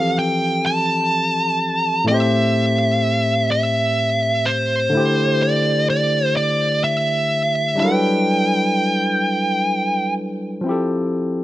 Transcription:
Already playing: E3 F3 C4 G4 A4 F5
0.19 G5
0.66 A5
2.04 A2 A3 E5
2.09 C4 G4
2.14 C5
3.52 E5
4.46 C5
4.89 D3 A3
4.95 E4 G4
5.00 C5
5.42 D5
5.90 D5
6.37 D5
6.84 E5
7.75 G3 D4
7.80 F#3 E4 G5
7.84 A4 A#4
7.92 B4
10.61 F3 C4
10.66 E4 G4
10.71 A4

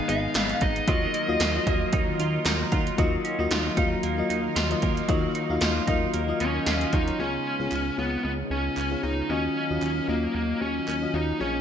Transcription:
Already playing: G#2 D#3 G#3 B3 D#4 G#4 D#5
0.08 G#1 B3 D#4 G#4 D#5 F5, closed hi-hat
0.35 G#1 B3, snare, clap, closed hi-hat, tambourine
0.49 closed hi-hat
0.61 G#1 D#4 D#5, kick, closed hi-hat
0.76 closed hi-hat
0.87 D#2 D#3 F#3 A#3 F4 A#4 D#5, kick, closed hi-hat
1.14 A#3, closed hi-hat
1.28 D#2 A#3 F4 F#4 D#5
1.40 D#2 F4, snare, clap, closed hi-hat, tambourine
1.54 F#3 A#3 F4 D#5
1.67 D#2 A#3, kick, closed hi-hat
1.93 D#2 D#4, kick, closed hi-hat
2.19 D#2 F4, closed hi-hat
2.46 D#2 D#4 A#5, snare, clap, closed hi-hat, tambourine
2.72 D#2 F4 F#5, kick, closed hi-hat
2.87 closed hi-hat
2.98 D#2 D#3 F#3 A#3 D#4 F4 F#4 A#4 D#5 F5, kick, closed hi-hat
3.24 C#4, closed hi-hat
3.39 D#2 A#3 D#4 F4 F#4 D#5
3.51 D#2 F4, snare, closed hi-hat
3.77 D#2 F#3 A#3 D#4 F4 F5, kick, closed hi-hat
4.03 D#2 A#3, closed hi-hat
4.18 F#3 A#3 F4 D#5
4.30 D#2 D#4, closed hi-hat
4.56 D#2 F4, snare, closed hi-hat
4.71 F#3 A#3 F4 D#5, closed hi-hat
4.82 D#2 A#3, kick, closed hi-hat
4.97 closed hi-hat
5.08 D#2 D#3 F#3 A#3 F4 D#5, kick, closed hi-hat
5.35 D#4, closed hi-hat
5.50 D#2 A#3 F4 F#4 F5
5.61 D#2 F4, snare, closed hi-hat
5.87 D#2 F#3 A#3 D#4 F4 D#5, kick, closed hi-hat
6.14 D#2 A#3, closed hi-hat
6.28 F#3 A#3 F4 D#5
6.40 D#2 C#4 D#4, closed hi-hat
6.66 D#2 F4 F#5 D#6, snare, closed hi-hat
6.81 closed hi-hat
6.93 D#2 A#3 D#4 F5 C#6, kick, closed hi-hat
7.07 C#5 A#5, closed hi-hat
7.19 C#2 C#3 G#3 B3 C#4 D#4 F4 G#4 C#5
7.59 C#2 B3 F4 G#4 C#5
7.72 C#2, clap
7.98 C#2 B3 F4 G#4 C#5
8.24 C#2 B3
8.51 C#2 C#4
8.77 C#2, clap
8.91 B3 F4 G#4 C#5
9.03 C#2 B3 D#4 F4 G#4 C#5
9.29 D#2 D#3 F#3 A#3 C#4 F4 F#4 D#5 F5
9.70 D#2 C#4 F4 F#4 D#5
9.82 D#2, clap
10.08 D#2 A#3 C#4 F4 F#4 D#5
10.35 D#2 A#3
10.61 D#2 C#4
10.88 D#2, clap
11.02 C#4 F4 F#4 D#5
11.13 D#2 C#4 D#4 F4 F#4 D#5
11.40 A#1 A#2 G#3 A#3 C#4 F4 G#4 C#5

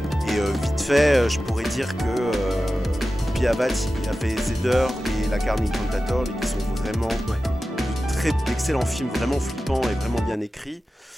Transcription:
Already playing: D2 F#3 C4 D4 E4 A4 C5 G5
0.04 high bongo
0.10 D2 A5, kick, closed hi-hat
0.21 shaker
0.27 F#5, snare, closed hi-hat, shaker
0.46 open hi-hat
0.55 snare, high bongo
0.62 F#3 C4 D4 E4 A4 E5, kick, closed hi-hat, shaker
0.80 closed hi-hat, high bongo
0.87 F#3 C4 D4 E4 A4
0.97 D2, snare, closed hi-hat, shaker
1.14 open hi-hat
1.23 snare
1.31 D2, closed hi-hat, shaker
1.40 high bongo
1.48 kick, closed hi-hat
1.57 shaker
1.64 C2 D5, snare, closed hi-hat, shaker
1.74 snare
1.83 F#2, open hi-hat
1.98 G1 F#3 B3 D4 E4 A4 B4 F#5, kick, closed hi-hat, shaker
2.16 closed hi-hat, high bongo
2.23 F#3 B3 D4 E4 D5
2.34 G1, snare, closed hi-hat, shaker
2.49 E5, open hi-hat
2.56 D5
2.63 E5
2.68 closed hi-hat, shaker
2.76 high bongo
2.85 G1, kick, closed hi-hat
2.93 shaker
3.02 snare, closed hi-hat, shaker
3.19 open hi-hat
3.28 snare, high bongo
3.34 F#3 B3 D4 E4 A4, kick, closed hi-hat, shaker
3.53 snare, closed hi-hat, high bongo
3.60 F#3 B3 D4 E4 A4, closed hi-hat
3.70 G1, snare, closed hi-hat, shaker
3.79 shaker
3.87 kick, open hi-hat, shaker
3.96 snare
4.04 G1, closed hi-hat, shaker
4.13 snare, high bongo
4.21 kick, closed hi-hat, high bongo
4.30 shaker
4.37 D1 D5, snare, closed hi-hat, shaker
4.47 kick, snare, closed hi-hat, high bongo
4.55 G2, open hi-hat
4.71 E1 G3 A3 B3 D4 F#4 A4 D5 F#5, kick, closed hi-hat, crash, shaker
4.89 snare, closed hi-hat
4.96 G3 A3 B3 D4 A4
5.06 E1, snare, closed hi-hat, shaker
5.23 open hi-hat
5.39 F#5, closed hi-hat, shaker
5.58 E1, kick, closed hi-hat
5.66 shaker
5.71 G5, snare, closed hi-hat, shaker
5.80 F#5
5.89 E5, open hi-hat
5.98 F#5
6.07 G3 A3 B3 D4 F#4 E5, kick, closed hi-hat, shaker
6.26 closed hi-hat
6.33 G3 A3 B3 D4 F#4
6.42 E1 D5, snare, closed hi-hat, shaker
6.60 open hi-hat
6.77 E1, closed hi-hat, shaker
6.85 snare
6.94 kick, closed hi-hat
7.02 shaker
7.11 D1, snare, closed hi-hat, shaker
7.19 snare
7.28 C2 F#3 E4 B4, open hi-hat
7.43 C2 E3 G3 B3 D4 F#4 E5, kick, closed hi-hat, shaker
7.62 snare, closed hi-hat
7.69 E3 G3 B3 D4 A4
7.78 C2 F#5, snare, closed hi-hat, shaker
7.96 open hi-hat
8.03 G5
8.13 closed hi-hat, shaker
8.29 C2 A5, kick, closed hi-hat
8.39 shaker
8.46 F#5, snare, closed hi-hat, shaker
8.64 open hi-hat
8.80 E3 G3 B3 D4 F#4 E5, kick, closed hi-hat, shaker
8.98 closed hi-hat
9.05 E3 G3 B3 D4 F#4
9.15 C2, snare, closed hi-hat, shaker
9.32 kick, open hi-hat
9.49 closed hi-hat, shaker
9.58 snare
9.67 kick, closed hi-hat
9.75 shaker
9.82 C2 F#5, snare, closed hi-hat, shaker
9.92 snare
10.01 open hi-hat
10.16 D2 F#3 C4 D4 E4 A4 C5 A5, kick, closed hi-hat, shaker

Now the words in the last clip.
Et euh, vite fait, euh, je pourrais dire que euh, Pupi Avat a fait Zeder et La Carne Incantator et qui sont vraiment Ouais. de très d'excellents films vraiment flippants et vraiment bien écrits.